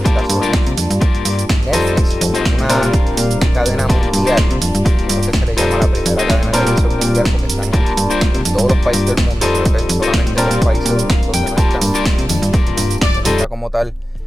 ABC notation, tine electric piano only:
X:1
M:4/4
L:1/8
Q:"Swing 16ths" 1/4=125
K:Gm
V:1 name="Tine electric piano"
[G,B,DFa]6- [G,B,DFa] [G,CEFA]- | [G,CEFA]3 [G,CDFB]4- [G,CDFB] | [G,B,DFa]6- [G,B,DFa] [G,CEFA]- | [G,CEFA]3 [G,CDFB]4- [G,CDFB] |
[G,B,DFa]6- [G,B,DFa] [G,CEFA]- | [G,CEFA]3 [G,CDFB]4- [G,CDFB] | [G,B,DFa]6- [G,B,DFa] [G,CEFA] |]